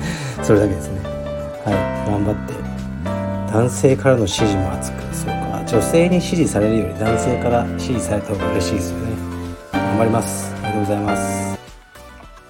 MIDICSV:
0, 0, Header, 1, 4, 480
1, 0, Start_track
1, 0, Tempo, 892857
1, 919, Time_signature, 6, 3, 24, 8
1, 6212, End_track
2, 0, Start_track
2, 0, Title_t, "Grand piano"
2, 0, Program_c, 0, 0
2, 0, Control_c, 0, 64, 127
2, 0, Note_on_c, 0, 38, 63
2, 0, Note_on_c, 0, 50, 64
2, 0, Note_on_c, 0, 57, 82
2, 0, Note_on_c, 0, 67, 78
2, 0, Note_on_c, 0, 74, 93
2, 148, Note_off_c, 0, 57, 0
2, 149, Note_off_c, 0, 67, 0
2, 149, Note_off_c, 0, 74, 0
2, 202, Note_on_c, 0, 57, 54
2, 202, Note_on_c, 0, 67, 52
2, 207, Note_on_c, 0, 74, 58
2, 211, Note_on_c, 0, 72, 64
2, 554, Note_off_c, 0, 74, 0
2, 562, Note_on_c, 0, 74, 71
2, 576, Note_off_c, 0, 72, 0
2, 670, Note_off_c, 0, 74, 0
2, 678, Note_on_c, 0, 74, 71
2, 867, Note_off_c, 0, 57, 0
2, 868, Note_off_c, 0, 67, 0
2, 897, Note_off_c, 0, 38, 0
2, 898, Note_off_c, 0, 50, 0
2, 918, Note_on_c, 0, 58, 60
2, 921, Note_on_c, 0, 36, 55
2, 922, Note_on_c, 0, 48, 52
2, 923, Note_on_c, 0, 64, 61
2, 923, Note_on_c, 0, 72, 72
2, 925, Note_on_c, 0, 76, 89
2, 926, Note_off_c, 0, 74, 0
2, 927, Control_c, 0, 64, 0
2, 930, Note_on_c, 0, 70, 61
2, 1037, Control_c, 0, 64, 127
2, 1586, Note_off_c, 0, 58, 0
2, 1589, Note_off_c, 0, 64, 0
2, 1589, Note_off_c, 0, 72, 0
2, 1643, Note_on_c, 0, 58, 67
2, 1643, Note_on_c, 0, 74, 68
2, 1644, Note_on_c, 0, 64, 63
2, 2101, Note_off_c, 0, 76, 0
2, 2104, Note_off_c, 0, 70, 0
2, 2310, Note_off_c, 0, 58, 0
2, 2310, Note_off_c, 0, 74, 0
2, 2311, Note_off_c, 0, 64, 0
2, 2319, Note_on_c, 0, 81, 61
2, 2340, Note_off_c, 0, 36, 0
2, 2340, Note_off_c, 0, 48, 0
2, 2356, Note_on_c, 0, 36, 53
2, 2356, Note_on_c, 0, 64, 61
2, 2357, Note_on_c, 0, 48, 55
2, 2357, Note_on_c, 0, 60, 67
2, 2358, Note_off_c, 0, 81, 0
2, 2358, Note_on_c, 0, 74, 74
2, 2361, Note_on_c, 0, 79, 90
2, 2366, Note_off_c, 0, 74, 0
2, 2366, Control_c, 0, 64, 0
2, 2374, Note_on_c, 0, 74, 71
2, 2376, Note_on_c, 0, 76, 72
2, 2463, Control_c, 0, 64, 127
2, 2829, Note_off_c, 0, 79, 0
2, 2837, Note_on_c, 0, 79, 80
2, 3027, Note_off_c, 0, 60, 0
2, 3027, Note_off_c, 0, 64, 0
2, 3040, Note_off_c, 0, 74, 0
2, 3048, Note_off_c, 0, 79, 0
2, 3048, Note_on_c, 0, 74, 65
2, 3067, Note_off_c, 0, 76, 0
2, 3080, Note_off_c, 0, 74, 0
2, 3080, Note_on_c, 0, 76, 82
2, 3081, Note_on_c, 0, 60, 61
2, 3084, Note_on_c, 0, 64, 53
2, 3089, Note_on_c, 0, 74, 66
2, 3090, Note_on_c, 0, 67, 60
2, 3549, Note_off_c, 0, 76, 0
2, 3558, Note_on_c, 0, 76, 72
2, 3749, Note_off_c, 0, 60, 0
2, 3751, Note_off_c, 0, 64, 0
2, 3753, Note_off_c, 0, 74, 0
2, 3778, Note_off_c, 0, 36, 0
2, 3778, Note_off_c, 0, 48, 0
2, 3784, Note_off_c, 0, 67, 0
2, 3794, Note_on_c, 0, 77, 91
2, 3799, Note_on_c, 0, 57, 68
2, 3802, Note_on_c, 0, 53, 63
2, 3804, Note_on_c, 0, 74, 77
2, 3805, Note_on_c, 0, 29, 56
2, 3805, Note_on_c, 0, 41, 52
2, 3807, Note_off_c, 0, 76, 0
2, 3808, Note_on_c, 0, 69, 64
2, 3809, Control_c, 0, 64, 0
2, 3901, Control_c, 0, 64, 127
2, 4264, Note_off_c, 0, 74, 0
2, 4272, Note_on_c, 0, 74, 69
2, 4292, Note_off_c, 0, 77, 0
2, 4467, Note_off_c, 0, 57, 0
2, 4469, Note_off_c, 0, 53, 0
2, 4502, Note_off_c, 0, 69, 0
2, 4513, Note_on_c, 0, 72, 78
2, 4516, Note_off_c, 0, 74, 0
2, 4522, Note_on_c, 0, 57, 64
2, 4524, Note_on_c, 0, 74, 65
2, 4525, Note_on_c, 0, 65, 58
2, 4526, Note_on_c, 0, 69, 53
2, 5034, Note_off_c, 0, 72, 0
2, 5188, Note_off_c, 0, 57, 0
2, 5189, Note_off_c, 0, 74, 0
2, 5190, Note_off_c, 0, 65, 0
2, 5220, Note_off_c, 0, 29, 0
2, 5220, Note_off_c, 0, 41, 0
2, 5221, Note_off_c, 0, 69, 0
2, 5235, Note_on_c, 0, 79, 98
2, 5239, Note_on_c, 0, 58, 73
2, 5241, Note_on_c, 0, 43, 60
2, 5241, Note_on_c, 0, 74, 74
2, 5242, Note_on_c, 0, 31, 58
2, 5244, Note_on_c, 0, 67, 66
2, 5246, Note_on_c, 0, 70, 69
2, 5247, Control_c, 0, 64, 0
2, 5345, Control_c, 0, 64, 127
2, 5713, Note_off_c, 0, 79, 0
2, 5721, Note_on_c, 0, 79, 85
2, 5906, Note_off_c, 0, 58, 0
2, 5909, Note_off_c, 0, 67, 0
2, 5938, Note_off_c, 0, 74, 0
2, 5940, Note_off_c, 0, 70, 0
2, 5957, Note_on_c, 0, 77, 87
2, 5958, Note_on_c, 0, 74, 59
2, 5959, Note_on_c, 0, 58, 64
2, 5962, Note_on_c, 0, 70, 58
2, 5963, Note_on_c, 0, 67, 61
2, 5967, Note_off_c, 0, 79, 0
2, 6212, Note_off_c, 0, 31, 0
2, 6212, Note_off_c, 0, 43, 0
2, 6212, Note_off_c, 0, 58, 0
2, 6212, Note_off_c, 0, 67, 0
2, 6212, Note_off_c, 0, 70, 0
2, 6212, Note_off_c, 0, 74, 0
2, 6212, Note_off_c, 0, 77, 0
2, 6212, End_track
3, 0, Start_track
3, 0, Title_t, "Steel-string acoustic guitar"
3, 0, Program_c, 1, 25
3, 2601, Note_on_c, 1, 60, 39
3, 2748, Note_on_c, 1, 52, 41
3, 3800, Note_on_c, 1, 57, 55
3, 3879, Note_off_c, 1, 60, 0
3, 4012, Note_off_c, 1, 52, 0
3, 5076, Note_off_c, 1, 57, 0
3, 5234, Note_on_c, 1, 60, 47
3, 6212, Note_off_c, 1, 60, 0
3, 6212, End_track
4, 0, Start_track
4, 0, Title_t, "Fingered electric bass"
4, 0, Program_c, 2, 33
4, 0, Note_on_c, 2, 38, 85
4, 62, Note_off_c, 2, 38, 0
4, 197, Note_on_c, 2, 38, 73
4, 791, Note_off_c, 2, 38, 0
4, 920, Note_on_c, 2, 36, 82
4, 1315, Note_off_c, 2, 36, 0
4, 1395, Note_on_c, 2, 36, 78
4, 1636, Note_off_c, 2, 36, 0
4, 1636, Note_on_c, 2, 43, 68
4, 2232, Note_off_c, 2, 43, 0
4, 2353, Note_on_c, 2, 36, 82
4, 2951, Note_off_c, 2, 36, 0
4, 3083, Note_on_c, 2, 36, 79
4, 3676, Note_off_c, 2, 36, 0
4, 3800, Note_on_c, 2, 41, 83
4, 4394, Note_off_c, 2, 41, 0
4, 4518, Note_on_c, 2, 41, 82
4, 5112, Note_off_c, 2, 41, 0
4, 5232, Note_on_c, 2, 43, 82
4, 5828, Note_off_c, 2, 43, 0
4, 5950, Note_on_c, 2, 43, 89
4, 6212, Note_off_c, 2, 43, 0
4, 6212, End_track
0, 0, End_of_file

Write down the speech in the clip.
それだけですね。はい。頑張って。男性からの支持も厚くそうか。女性に支持されるより男性から支持された方が嬉しいですよね。頑張ります。ありがとうございます。